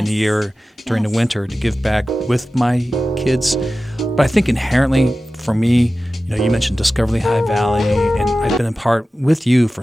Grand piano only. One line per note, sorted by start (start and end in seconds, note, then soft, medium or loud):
2.08 2.19 D#4 soft
2.08 2.20 F#4 soft
2.08 2.19 A#4 soft
2.08 2.20 C5 soft
2.92 3.47 D#4 soft
2.92 3.47 F#4 soft
2.92 3.47 A4 medium
2.92 3.47 C5 medium
3.51 3.63 D#4 soft
3.51 3.63 F#4 soft
3.51 3.63 A4 soft
3.51 3.63 C5 soft
3.99 4.20 D#4 soft
3.99 4.20 F#4 soft
3.99 4.20 A4 soft
3.99 4.20 D#5 soft
4.95 5.06 D#4 medium
4.95 5.06 F#4 soft
4.95 5.06 A#4 soft
4.95 5.06 C5 soft
6.39 6.49 D#4 medium
6.39 6.49 F#4 medium
6.39 6.49 A4 medium
6.39 6.49 C5 medium
8.50 8.57 C#4 medium
8.50 8.57 F4 medium
8.50 8.57 F#4 medium
8.50 8.57 A#4 medium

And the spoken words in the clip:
in the year during yes. the winter to give back with my kids but i think inherently for me you know you mentioned discover Lehigh valley and i've been in part with you for